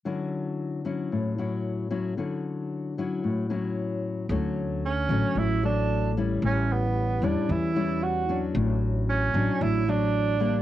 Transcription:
<<
  \new Staff \with { instrumentName = "Tenor saxophone" } { \time 4/4 \key d \major \tempo 4 = 113 r1 | r1 | r4 cis'4 e'8 d'4 r8 | cis'8 b4 d'8 e'4 fis'8. r16 |
r4 cis'4 e'8 d'4. | }
  \new Staff \with { instrumentName = "Nylon-string guitar" } { \time 4/4 \key d \major << { <fis cis' e'>4. <fis cis' e'>4 <fis cis' e'>4 <fis cis' e'>8 | <fis cis' e'>4. <fis cis' e'>4 <fis cis' e'>4. | <fis a cis'>4 r8 <fis a cis'>4 <fis a>4 <g cis' e'>8~ | <g cis' e'>4. <g cis' e'>4 <g cis' e'>4 <fis cis' d'>8~ |
<fis cis' d'>4. <fis cis' d'>4 <fis d'>4 <g bes d'>8 | } \\ { d2 a,2 | d2 a,2 | d2 a,2 | a,2 e2 |
a,2 a,2 | } >> }
  \new Staff \with { instrumentName = "Upright bass" } { \clef bass \time 4/4 \key d \major r1 | r1 | d,4. a,,16 r16 a,,2 | a,,4. e,16 r16 e,2 |
a,,4. a,,16 r16 a,,2 | }
>>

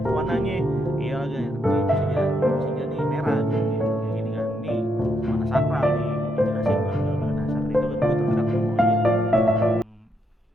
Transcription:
<<
  \new Staff \with { instrumentName = "Grand piano" } { \time 3/4 \key d \minor \tempo 4 = 111 << { bes'8 g'4 r4. | a'8 e''8 d''8 c''4 bes'8 | a'8 a'8 cis''4 cis''8 d''8~ | d''4 e''8 d''4 c''8 |
d''2 c''8 d''8~ | d''4 f''8 d''8 e''16 e''16 d''8 | } \\ { g'4. r4. | d'4. r4. | cis'4. r4 f'8~ | f'4 r2 |
a'2 r8 f'8~ | f'4 r4 cis''8 f'8 | } >> }
  \new Staff \with { instrumentName = "Grand piano" } { \clef bass \time 3/4 \key d \minor d,8 bes,8 d8 f4 bes,8 | g,8 d8 g8 bes4 d8 | a,8 e8 a,8 e4 a,8 | d,8 a,8 d8 f4 a,8 |
g,8 d8 a8 d'4 d8 | a,8 f8 a,8 f8 a,8 e8 | }
>>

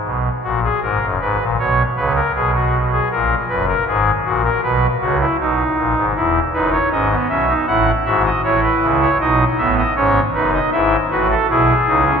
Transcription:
<<
  \new Staff \with { instrumentName = "Pipe organ" } { \time 4/4 \key e \major \tempo 4 = 79 << { r1 | r1 | r8 b'16 cis''16 dis''8 e''8 fis''8 e''16 dis''16 cis''16 b'8 cis''16 | dis''8 e''16 dis''16 cis''8 b'16 dis''16 e''8 b'16 a'16 gis'4 | } \\ { r8 fis'16 gis'16 ais'8 b'8 cis''8 b'16 ais'16 gis'16 fis'8 gis'16 | ais'8 b'16 ais'16 gis'8 fis'16 ais'16 b'8 fis'16 e'16 dis'4 | e'8 dis'8 cis'16 b16 cis'16 dis'16 e'8 fis'8 e'4 | dis'8 b8 cis'8 dis'8 e'8 fis'8 e'8 dis'16 cis'16 | } >> }
  \new Staff \with { instrumentName = "Pipe organ" } { \clef bass \time 4/4 \key e \major <b,, b,>8 <ais,, ais,>8 <gis,, gis,>16 <fis,, fis,>16 <gis,, gis,>16 <ais,, ais,>16 <b,, b,>8 <cis, cis>8 <b,, b,>4 | <ais,, ais,>8 <fis,, fis,>8 <gis,, gis,>8 <ais,, ais,>8 <b,, b,>8 <cis, cis>8 <b,, b,>8 <ais,, ais,>16 <gis,, gis,>16 | <e,, e,>8 <fis,, fis,>8 <gis,, gis,>8 <b,, b,>8 <a,, a,>8 <gis,, gis,>8 <a,, a,>8 <cis, cis>8 | <b,, b,>8 <a,, a,>8 <gis,, gis,>8 <fis,, fis,>8 <gis,, gis,>8 <a,, a,>8 <b,, b,>8 <cis, cis>8 | }
>>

